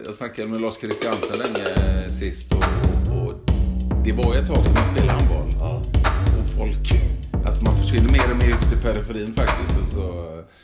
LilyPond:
<<
  \new Staff \with { instrumentName = "808-style bass" } { \clef bass \time 4/4 \key e \dorian \tempo 4 = 140 r1 | b,,8 ais,,16 b,,16 r8. b,,8 b,16 b,,8 b,8 r8 | b,,4 b,,8. b,,8. fis,16 fis,8. b,8 | g,,4 b,16. g,,16. g,,8 g,16 g,,4. |
g,,8 r8 g,,8. g,8. g,,16 g,,8. g,,8 | e,,8 d,,16 e,,16 r8. e,,8 e,16 e,,8 e,8 r8 | }
  \new DrumStaff \with { instrumentName = "Drums" } \drummode { \time 4/4 hh8. hh16 r8 hh32 hh32 hh32 hh32 <hh sn>16 sn16 <hh sn>32 hh32 <hh sn>32 hh32 sn16 sn16 <hh sn>16 sn16 | <hh bd>8. hh16 r8 hh16 bd16 <hc hh>8 <hh bd>8 hh4 | <hh bd>8. hh16 r8 hh16 <hh bd>16 hh8 <hh bd>16 <hh bd>16 hc8 <hh bd>16 hc16 | <hh bd>8. hh16 r8 hh16 bd16 <hc hh>8 <hh bd>8 hh4 |
<hh bd>8. hh16 r8 hh32 hh32 <hh bd>32 hh32 hh8 <hh bd>32 hh32 <hh bd>32 hh32 hc8 <hho bd>16 hc16 | <hh bd>8. hh16 r8 hh16 bd16 <hc hh>8 <hh bd>8 hh4 | }
>>